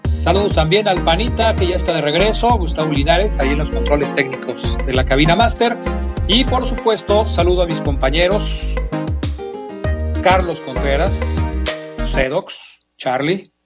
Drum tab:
CC |x---------------|----------------|----------------|----------------|
HH |--x---x---x---x-|--x---x---x---x-|--x---x---x---x-|--x---x---x-----|
SH |xxxxxxxxxxxxxxxx|xxxxxxxxxxxxxxxx|xxxxxxxxxxxxxxxx|xxxxxxxxxxxx----|
CP |----------------|----------------|----------------|----------------|
SD |------r--r--r---|---------r--r--r|------r--r--r---|---------r--o---|
BD |o--o----o-o-----|o--o----------o-|o--o----o-o-----|o--o-------oo---|

CC |----------------|
HH |--x---x---x---x-|
SH |xxxxxxxxxxxxxxxx|
CP |------------x---|
SD |------r--r--r---|
BD |o--o----o-o-----|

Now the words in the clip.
Saludos también al Panita, que ya está de regreso, Gustavo Linares, ahí en los controles técnicos de la cabina máster. Y por supuesto, saludo a mis compañeros, Carlos Contreras, Sedox, Charlie,